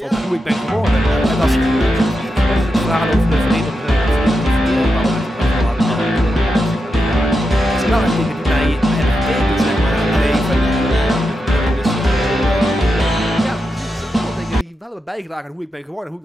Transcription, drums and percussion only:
0.11 snare medium
0.49 snare medium
0.68 mid tom loud
0.87 kick loud
0.87 crash medium
1.05 kick medium
1.24 snare loud
1.24 crash medium
1.43 kick loud
1.62 crash medium
1.81 kick medium
1.99 snare loud
1.99 crash medium
2.37 kick loud
2.37 crash medium
2.56 kick medium
2.74 snare loud
2.74 crash medium
3.12 kick loud
3.12 crash medium
3.32 kick medium
3.50 snare loud
3.50 crash medium
3.88 kick loud
3.88 crash medium
4.08 kick medium
4.26 snare loud
4.26 crash medium
4.46 kick loud
4.66 crash medium
4.84 kick medium
5.04 snare loud
5.04 crash medium
5.41 kick loud
5.41 crash medium
5.61 kick medium
5.80 snare loud
5.80 crash medium
6.17 kick loud
6.17 crash medium
6.36 kick medium
6.55 snare loud
6.55 crash medium
6.94 kick loud
6.94 crash medium
7.13 kick medium
7.32 snare loud
7.32 crash medium
7.51 kick loud
7.51 crash loud
7.70 crash medium
7.89 kick medium
8.07 snare loud
8.07 crash medium
8.45 kick loud
8.45 crash medium
8.64 kick medium
8.82 snare loud
8.82 crash medium
9.02 kick loud
9.21 crash medium
9.40 kick medium
9.59 snare loud
9.59 crash medium
9.78 kick loud
9.97 crash medium
10.15 kick medium
10.34 snare loud
10.34 crash medium
10.53 kick loud
10.72 crash medium
10.91 kick medium
11.09 snare loud
11.09 crash medium
11.47 kick loud
11.47 crash medium
11.67 kick medium
11.85 snare loud
11.85 crash medium
12.04 kick loud
12.04 crash loud
12.23 crash medium
12.43 kick medium
12.61 snare loud
12.61 crash medium
12.80 kick loud
12.80 crash medium
13.00 kick loud
13.00 crash loud
13.38 snare loud
13.38 open hi-hat medium
13.76 open hi-hat medium
14.14 snare loud
14.14 open hi-hat medium
14.54 kick loud
14.54 open hi-hat medium

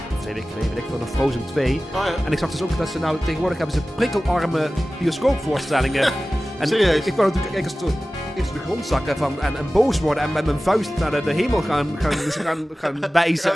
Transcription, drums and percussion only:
0.10 kick medium
0.10 closed hi-hat medium
0.10 muted conga medium
0.24 closed hi-hat soft
0.36 open hi-hat medium
0.36 muted conga soft
0.50 closed hi-hat soft
0.61 kick loud
0.61 snare loud
0.61 clap loud
0.61 high conga medium
0.76 closed hi-hat soft
0.88 open hi-hat medium
0.88 low conga medium
1.02 closed hi-hat medium
1.14 kick loud
1.14 closed hi-hat medium
1.14 muted conga medium
1.27 closed hi-hat soft
1.39 open hi-hat medium
1.39 muted conga medium
1.54 closed hi-hat medium
1.66 kick loud
1.66 snare loud
1.66 clap medium
1.66 high conga medium
1.79 closed hi-hat medium
1.92 open hi-hat medium
2.05 closed hi-hat soft
2.05 high conga medium
2.18 kick loud
2.18 closed hi-hat medium
2.18 muted conga medium
2.32 closed hi-hat soft
2.44 open hi-hat medium
2.44 muted conga soft
2.58 closed hi-hat soft
2.69 kick loud
2.69 snare loud
2.69 clap loud
2.69 high conga medium
2.84 closed hi-hat soft
2.96 open hi-hat medium
3.10 closed hi-hat medium
3.21 kick loud
3.21 closed hi-hat medium
3.21 muted conga medium
3.35 closed hi-hat soft
3.47 open hi-hat medium
3.47 muted conga medium
3.47 low conga medium
3.62 closed hi-hat soft
3.73 kick loud
3.73 snare loud
3.73 clap loud
3.73 high conga medium
3.87 closed hi-hat medium
4.00 open hi-hat medium
4.12 closed hi-hat soft
4.12 high conga medium
4.25 kick loud
4.25 closed hi-hat medium
4.25 muted conga medium
4.39 snare soft
4.39 closed hi-hat soft
4.51 open hi-hat medium
4.65 closed hi-hat soft
4.76 kick loud
4.76 snare loud
4.76 clap loud
4.76 high conga medium
4.91 closed hi-hat soft
5.03 open hi-hat medium
5.03 low conga medium
5.17 closed hi-hat medium
5.29 kick loud
5.29 closed hi-hat medium
5.29 muted conga medium
5.42 closed hi-hat soft
5.54 open hi-hat medium
5.54 muted conga medium
5.68 closed hi-hat soft
5.80 kick loud
5.80 snare loud
5.80 clap loud
5.80 high conga medium
5.94 closed hi-hat medium
6.06 open hi-hat medium
6.19 closed hi-hat soft
6.19 high conga medium
6.32 kick loud
6.32 closed hi-hat medium
6.32 muted conga medium
6.46 closed hi-hat medium
6.57 open hi-hat medium
6.57 muted conga soft
6.72 closed hi-hat soft
6.83 kick loud
6.83 snare loud
6.83 clap loud
6.83 high conga medium
6.98 closed hi-hat medium
7.10 open hi-hat medium
7.24 closed hi-hat medium
7.35 kick medium
7.35 closed hi-hat medium
7.35 muted conga medium
7.49 closed hi-hat soft
7.61 open hi-hat medium
7.61 muted conga medium
7.61 low conga medium
7.76 closed hi-hat medium
7.87 kick loud
7.87 snare loud
7.87 clap loud
7.87 high conga medium
8.01 closed hi-hat medium
8.14 open hi-hat medium
8.27 closed hi-hat soft
8.27 high conga medium
8.39 kick loud
8.39 closed hi-hat medium
8.39 muted conga medium
8.53 snare soft
8.53 closed hi-hat medium
8.66 open hi-hat medium
8.79 closed hi-hat soft
8.90 kick loud
8.90 snare loud
8.90 clap loud
8.90 high conga medium
9.05 closed hi-hat medium
9.16 open hi-hat medium
9.16 low conga medium
9.31 closed hi-hat medium
9.42 kick loud
9.42 closed hi-hat medium
9.42 muted conga medium
9.56 closed hi-hat soft
9.68 open hi-hat medium
9.68 muted conga medium
9.82 closed hi-hat medium
9.94 kick loud
9.94 snare loud
9.94 clap medium
9.94 high conga medium
10.07 closed hi-hat medium
10.20 open hi-hat medium
10.33 closed hi-hat soft
10.33 high conga medium
10.45 kick loud
10.45 closed hi-hat medium
10.45 muted conga medium
10.60 snare soft
10.60 closed hi-hat soft
10.71 open hi-hat medium
10.71 muted conga soft
10.85 closed hi-hat soft
10.97 kick loud
10.97 snare loud
10.97 clap medium
10.97 high conga medium
11.11 closed hi-hat soft
11.24 open hi-hat medium
11.37 closed hi-hat medium
11.49 kick loud
11.49 closed hi-hat medium
11.49 muted conga medium
11.63 closed hi-hat soft
11.74 open hi-hat medium
11.74 muted conga medium
11.74 low conga medium
11.89 closed hi-hat soft
12.01 kick loud
12.01 snare loud
12.01 clap loud
12.01 high conga medium
12.14 closed hi-hat medium

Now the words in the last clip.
Of twee weken geleden, weet ik veel, naar Frozen 2. Oh ja. En ik zag dus ook dat ze nou tegenwoordig hebben ze prikkelarme bioscoopvoorstellingen. en Serieus? Ik, ik wou natuurlijk eerst, door- eerst de grond zakken van, en, en boos worden en met mijn vuist naar de, de hemel gaan, gaan, gaan, gaan wijzen.